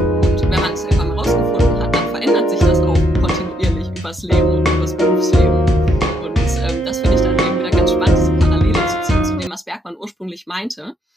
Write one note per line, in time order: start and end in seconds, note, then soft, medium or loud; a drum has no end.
0.00 0.39 F2 medium
0.00 1.10 G#3 medium
0.00 1.28 G#3 medium
0.00 1.07 D#4 medium
0.00 1.08 F4 medium
0.00 1.08 B4 medium
0.23 kick medium
0.23 closed hi-hat medium
0.43 0.55 D#2 medium
0.43 kick medium
0.57 cross-stick medium
0.57 closed hi-hat medium
0.91 1.22 C#2 medium
0.91 kick medium
0.91 closed hi-hat medium
1.24 1.44 A#1 loud
1.24 1.54 G#3 medium
1.24 2.28 A#3 medium
1.24 1.55 D4 medium
1.24 1.55 F4 medium
1.24 1.56 A#4 medium
1.24 closed hi-hat medium
1.46 muted fingered electric bass stroke medium
1.58 1.90 A#1 medium
1.58 2.18 G#3 medium
1.58 2.19 D4 medium
1.58 2.19 F4 medium
1.58 2.20 A#4 medium
1.58 kick medium
1.58 closed hi-hat medium
1.94 cross-stick loud
1.94 closed hi-hat medium
2.25 2.56 G#3 medium
2.25 2.57 D4 medium
2.25 2.57 F4 medium
2.25 2.57 A#4 loud
2.25 closed hi-hat medium
2.59 3.12 D#2 medium
2.59 3.79 F#3 medium
2.59 3.80 D#4 medium
2.59 3.80 F4 medium
2.59 3.81 C5 medium
2.59 kick loud
2.59 closed hi-hat medium
2.95 kick medium
2.95 closed hi-hat medium
3.15 3.28 F2 medium
3.15 kick medium
3.28 cross-stick medium
3.28 closed hi-hat medium
3.63 3.94 F#2 medium
3.63 kick medium
3.63 closed hi-hat medium
3.96 closed hi-hat medium
4.18 muted fingered electric bass stroke soft
4.30 4.83 D#2 medium
4.30 4.91 F#3 medium
4.30 4.91 D#4 medium
4.30 4.92 F4 medium
4.30 4.92 C5 medium
4.30 kick medium
4.30 closed hi-hat medium
4.66 cross-stick loud
4.66 closed hi-hat medium
4.98 5.29 F#3 medium
4.98 5.30 D#4 medium
4.98 5.30 F4 medium
4.98 5.31 A#4 medium
4.98 closed hi-hat medium
5.32 5.85 D#2 medium
5.32 6.52 F#3 medium
5.32 5.91 A#3 medium
5.32 6.52 D#4 medium
5.32 6.53 F4 medium
5.32 6.53 C5 medium
5.32 kick loud
5.32 closed hi-hat medium
5.67 kick medium
5.67 closed hi-hat medium
5.88 6.00 C#2 medium
5.88 6.36 G#3 medium
5.88 kick medium
6.01 cross-stick medium
6.01 closed hi-hat medium
6.35 6.67 C2 medium
6.35 6.71 A#3 medium
6.35 kick medium
6.35 cross-stick soft
6.35 open hi-hat medium
6.56 closed hi-hat soft
6.69 7.66 C4 medium
6.69 closed hi-hat medium
6.92 muted fingered electric bass stroke soft
7.03 7.35 G#1 medium
7.03 7.12 F3 medium
7.03 7.64 D#4 medium
7.03 7.65 F4 medium
7.03 7.65 C5 medium
7.03 kick medium
7.03 closed hi-hat medium
7.10 7.67 F#3 medium
7.39 cross-stick loud
7.39 closed hi-hat medium
7.68 8.02 F#3 medium
7.68 7.77 A3 soft
7.72 8.10 A#3 medium
7.72 8.03 D#4 medium
7.72 8.03 F4 medium
7.72 8.04 C5 medium
7.72 kick medium
7.72 closed hi-hat medium
8.06 8.57 D#2 medium
8.06 9.25 F#3 medium
8.06 8.42 C4 medium
8.06 9.26 D#4 medium
8.06 9.26 F4 medium
8.06 9.27 C5 medium
8.06 kick loud
8.06 closed hi-hat medium
8.41 8.74 D#4 medium
8.41 kick medium
8.41 closed hi-hat medium
8.61 8.74 F2 medium
8.61 kick medium
8.74 9.07 F4 loud
8.74 cross-stick medium
8.74 closed hi-hat medium
9.09 9.40 F#2 medium
9.09 9.39 D#4 medium
9.09 kick medium
9.09 closed hi-hat medium
9.37 9.45 C#4 medium
9.42 9.47 C4 medium
9.42 closed hi-hat medium